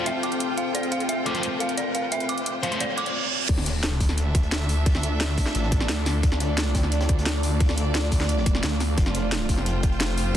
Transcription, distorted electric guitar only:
1.26 1.33 A3 medium
1.26 1.33 F4 medium
1.26 1.33 C5 loud
1.34 1.44 A3 medium
1.34 1.44 F4 medium
1.34 1.44 C5 medium
2.63 2.71 A3 medium
2.63 2.71 F4 medium
2.63 2.71 C5 loud
2.72 2.81 A3 medium
2.72 2.81 F4 medium
2.72 2.81 C5 medium

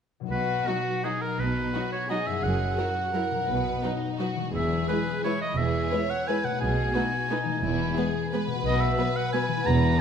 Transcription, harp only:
0.20 2.45 B2 soft
0.20 2.29 F#3 soft
0.24 2.40 D#4 soft
0.24 2.43 B4 soft
2.25 3.41 F#2 soft
2.30 3.34 F#3 soft
2.34 3.45 E4 soft
2.39 3.48 A#4 soft
3.30 4.47 B2 soft
3.35 4.49 F#3 soft
3.39 4.51 D#4 soft
3.44 4.48 B4 soft
4.36 6.53 E3 soft
4.40 6.55 G#3 soft
4.45 6.57 E4 soft
4.49 6.55 B4 soft
6.43 7.56 B2 soft
6.47 7.58 A3 soft
6.52 7.60 D#4 soft
6.56 7.57 B4 soft
7.45 8.57 E3 soft
7.49 8.59 G#3 soft
7.54 8.62 E4 soft
7.58 8.59 B4 soft
8.47 9.58 B2 soft
8.51 9.51 B3 soft
8.56 9.63 F#4 soft
8.60 9.60 B4 soft
9.48 10.01 E3 soft
9.53 10.01 B3 soft
9.57 10.01 E4 soft
9.61 10.01 B4 soft

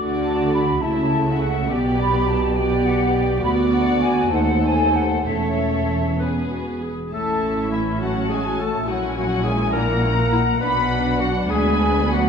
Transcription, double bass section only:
0.00 0.79 D2 soft
0.83 1.71 C#2 soft
1.70 3.43 B1 medium
3.42 4.32 D2 medium
4.31 5.23 D#2 medium
5.25 6.92 E1 soft
7.12 8.84 A1 soft
8.88 10.61 A#1 soft
10.61 11.48 B1 medium
11.50 12.29 D2 medium

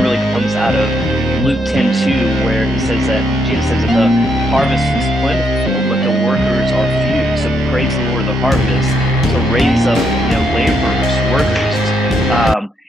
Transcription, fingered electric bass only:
0.00 0.64 G#1 medium
0.69 1.02 C1 loud
1.05 1.37 D#1 medium
1.41 1.73 C1 medium
1.77 2.09 G1 medium
2.10 2.77 C1 medium
2.82 3.49 C1 medium
3.53 3.86 D#1 loud
3.90 4.22 A#1 medium
4.25 4.58 C1 loud
4.59 4.93 D1 medium
4.95 5.62 C2 medium
5.67 6.34 G1 medium
6.37 7.05 C1 loud
7.09 7.77 D1 loud
7.80 8.48 C1 medium
8.52 9.20 C1 medium
9.24 9.57 D#1 loud
9.60 9.93 A#1 medium
9.95 10.28 C1 loud
10.31 10.65 D1 loud
10.67 11.35 C2 loud
11.39 12.06 G#1 medium
12.11 12.44 C1 loud
12.47 12.54 D#1 medium

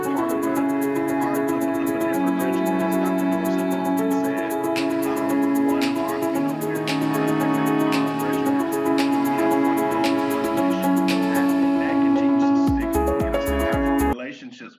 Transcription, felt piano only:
0.05 0.17 C#4 medium
0.18 0.30 E4 medium
0.31 0.43 G#4 medium
0.43 0.56 E4 medium
0.56 0.69 C#4 medium
0.70 0.82 E4 medium
0.83 0.91 G#4 medium
0.96 1.04 E4 medium
1.10 1.22 C#4 medium
1.23 1.30 E4 loud
1.36 1.43 G#4 medium
1.49 1.61 E4 medium
1.61 1.74 C#4 medium
1.74 1.87 E4 medium
1.88 2.01 G#4 medium
2.01 2.14 E4 medium
2.14 2.27 C#4 medium
2.27 2.40 E4 medium
2.41 2.48 F#4 medium
2.54 2.61 E4 medium
2.67 2.80 C#4 medium
2.80 2.88 E4 loud
2.93 3.01 F#4 medium
3.06 3.19 E4 medium
3.20 3.32 C#4 medium
3.32 3.45 E4 medium
3.46 3.58 F#4 medium
3.59 3.71 C#4 medium
3.72 3.84 C#4 medium
3.86 3.98 C#4 medium
3.99 4.10 A4 medium
4.11 4.24 A4 medium
4.25 4.37 C#4 medium
4.38 4.50 E4 medium
4.51 4.59 G#4 medium
4.64 4.72 E4 medium
4.77 4.90 C#4 medium
4.90 4.98 E4 medium
5.04 5.12 G#4 medium
5.17 5.28 E4 medium
5.30 5.43 C#4 loud
5.43 5.56 E4 medium
5.56 5.64 G#4 medium
5.70 5.77 E4 medium
5.82 5.95 C#4 medium
5.96 6.03 E4 medium
6.09 6.16 G#4 medium
6.22 6.33 E4 medium
6.35 6.48 C#4 medium
6.49 6.61 D#4 medium
6.62 6.69 G#4 medium
6.75 6.83 D#4 medium
6.88 7.01 C#4 medium
7.01 7.09 D#4 medium
7.14 7.22 G#4 medium
7.28 7.39 D#4 medium
7.40 7.53 C#4 loud
7.53 7.66 D#4 medium
7.67 7.75 G#4 medium
7.81 7.88 D#4 medium
7.94 8.06 C#4 medium
8.07 8.14 D#4 medium
8.20 8.27 G#4 medium
8.33 8.44 D#4 loud
8.46 8.59 C#4 loud
8.60 8.72 E4 medium
8.73 8.80 G#4 medium
8.86 8.93 E4 loud
8.99 9.11 C#4 medium
9.13 9.25 E4 medium
9.25 9.33 G#4 medium
9.38 9.46 E4 loud
9.51 9.64 C#4 loud
9.65 9.77 E4 medium
9.77 9.85 G#4 medium
9.91 9.98 E4 loud
10.04 10.16 C#4 loud
10.17 10.29 E4 medium
10.30 10.38 G#4 medium
10.44 10.51 E4 loud
10.57 10.69 C#4 loud
10.70 10.81 E4 medium
10.84 10.96 C#4 loud
10.97 11.08 E4 medium
11.10 11.22 C#4 loud
11.23 11.34 E4 medium
11.36 11.48 C#4 loud
11.49 11.60 E4 medium
11.62 11.75 C#4 loud
11.75 11.86 E4 medium
11.89 12.01 C#4 loud
12.02 12.13 E4 medium
12.16 12.28 C#4 loud
12.29 12.39 E4 medium
12.42 12.54 C#4 loud
12.55 12.66 E4 medium
12.69 12.75 C#4 medium
12.82 12.94 E4 loud
12.95 13.07 G#4 loud
13.08 13.15 C#5 medium
13.21 13.33 E5 medium
13.34 13.46 C#5 loud
13.47 13.59 G#4 medium
13.60 13.72 E4 medium
13.73 13.85 C#4 medium
13.87 13.99 E4 medium
14.00 14.07 G#4 loud

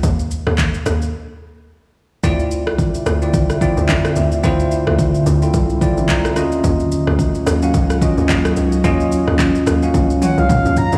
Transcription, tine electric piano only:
2.23 3.01 C4 loud
2.23 3.02 E4 loud
2.23 3.02 F4 loud
2.23 3.02 D5 loud
3.22 3.54 C4 medium
3.22 3.54 E4 medium
3.22 3.55 F4 medium
3.22 3.55 D5 medium
3.61 4.29 C4 medium
3.61 4.29 E4 medium
3.61 4.29 F4 medium
3.61 4.30 D5 medium
4.44 5.22 C4 loud
4.44 5.22 E4 loud
4.44 5.22 F4 loud
4.44 5.22 C5 loud
5.42 5.74 C4 medium
5.42 5.75 E4 medium
5.42 5.75 F4 medium
5.42 5.75 A4 medium
5.81 6.36 C4 medium
5.81 6.37 E4 medium
5.81 6.36 F4 medium
5.81 6.37 D5 medium
6.09 6.60 A#5 medium
6.36 7.25 C#4 medium
6.36 7.26 F4 medium
6.36 7.26 F#4 medium
6.36 7.26 D#5 loud
7.62 7.95 C#4 medium
7.62 7.95 F#4 medium
7.62 7.95 F5 medium
7.62 7.95 F#5 medium
8.02 8.69 C#4 medium
8.02 8.70 F4 medium
8.02 8.70 F#4 medium
8.02 8.70 D#5 loud
8.84 9.62 C#4 loud
8.84 9.62 F4 loud
8.84 9.62 F#4 loud
8.84 9.63 D#5 loud
9.83 10.15 C#4 medium
9.83 10.15 F#4 medium
9.83 10.15 F5 medium
9.83 10.15 F#5 medium
10.22 10.90 C#4 medium
10.22 10.90 F4 medium
10.22 10.90 F#4 medium
10.22 10.90 C#5 medium

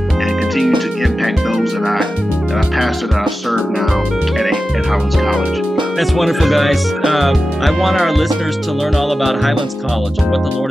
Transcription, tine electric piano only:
0.00 0.08 F3 medium
0.00 0.09 G#3 medium
0.00 0.10 C4 medium
0.00 0.10 D#4 medium
0.00 2.31 F4 medium
0.00 0.11 G#4 medium
0.08 0.90 F3 medium
0.08 0.90 G#3 medium
0.08 0.91 C4 medium
0.08 0.91 D#4 medium
0.08 0.91 G#4 loud
1.03 2.11 F3 medium
1.03 2.11 G#3 medium
1.03 2.12 C4 medium
1.03 2.12 D#4 medium
1.03 2.12 A#4 medium
2.29 3.37 F#3 medium
2.29 3.37 C#4 medium
2.29 3.37 D#4 medium
2.29 3.38 F4 medium
2.29 3.38 G#4 medium
3.56 3.71 F#3 medium
3.56 3.71 C#4 medium
3.56 3.71 D#4 medium
3.56 3.72 F4 medium
3.56 3.72 G#4 medium
3.73 4.78 F#3 medium
3.73 4.79 C#4 medium
3.73 4.79 D#4 medium
3.73 4.79 F4 medium
3.73 4.80 G#4 medium
5.13 5.94 F#3 medium
5.13 5.95 C#4 medium
5.13 5.95 D#4 medium
5.13 5.95 F4 medium
5.13 5.96 G#4 loud
6.07 7.15 F#3 medium
6.07 7.15 C#4 medium
6.07 7.16 D#4 medium
6.07 7.16 F4 medium
6.07 7.16 G#4 medium
7.33 7.61 F#3 medium
7.33 7.61 C#4 medium
7.33 7.62 D#4 medium
7.33 7.62 F4 medium
7.33 7.62 G#4 medium
7.65 8.72 G#3 medium
7.65 8.73 C4 medium
7.65 8.73 D#4 medium
7.65 8.73 F4 medium
7.65 8.74 C5 medium
9.23 10.04 G#3 medium
9.23 10.04 C4 medium
9.23 10.05 D#4 medium
9.23 10.05 F4 medium
9.23 10.05 C5 medium
10.18 10.66 G#3 loud
10.18 10.66 C4 loud
10.18 10.66 D#4 loud
10.18 10.66 F4 loud
10.18 10.66 C5 loud

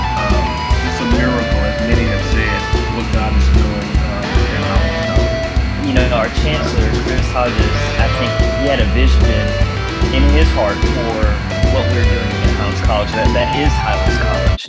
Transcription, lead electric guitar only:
0.04 0.17 A5 medium
0.19 0.31 D#5 loud
0.32 0.46 A5 medium
0.46 0.71 B5 loud
0.73 0.87 G4 medium
0.87 0.99 A4 medium
0.99 1.12 B4 medium
1.14 1.91 D5 medium
1.94 2.06 B4 medium
2.08 2.20 D5 medium
2.21 2.35 A4 medium
2.35 2.48 G4 medium
2.48 2.86 A4 medium
4.24 4.35 G4 medium
4.24 4.36 B4 medium
4.36 4.48 G4 medium
4.36 4.51 B4 medium
4.51 4.62 A4 medium
4.51 4.63 D5 medium
4.63 4.75 A4 medium
4.63 4.76 D5 medium
4.77 4.89 B4 medium
4.77 4.90 E5 medium
4.90 5.02 B4 medium
4.90 5.03 E5 medium
5.05 5.43 E5 loud
7.47 7.60 E4 medium
7.47 7.60 A4 medium
7.61 7.72 E4 medium
7.61 7.73 A4 medium
7.75 7.86 A4 medium
7.75 7.87 D5 medium
7.88 8.00 A4 medium
7.88 8.02 D5 medium
8.00 8.13 C5 medium
8.00 8.14 E5 medium
8.14 8.26 C5 medium
8.14 8.27 E5 medium
8.30 8.67 E5 loud
9.24 9.62 D5 loud
9.64 9.76 A4 medium
9.77 9.89 G4 loud
9.90 11.07 E4 loud
11.52 11.77 E5 medium
11.79 11.91 D5 medium
11.93 12.31 B4 medium
12.33 12.71 G4 medium
13.14 13.26 A5 loud
13.27 13.39 B5 medium
13.41 13.53 A5 medium
13.54 13.67 G5 medium
13.67 13.80 A5 medium
13.80 13.94 G5 medium
13.94 14.08 E5 medium
14.08 14.20 G5 medium
14.22 14.35 E5 loud
14.35 14.48 D5 medium
14.48 14.58 E5 loud

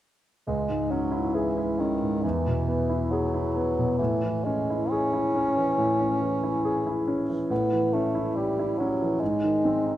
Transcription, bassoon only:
0.47 0.92 G#3 soft
0.91 1.36 F#3 soft
1.34 1.80 E3 soft
1.79 2.24 D#3 soft
2.22 3.12 E3 soft
3.11 3.98 F#3 soft
3.98 4.46 E3 soft
4.44 4.91 G#3 soft
4.90 7.07 C#4 medium
7.51 7.94 B3 medium
7.93 8.37 A3 soft
8.35 8.80 G3 soft
8.78 9.22 F#3 soft
9.20 9.98 G#3 soft

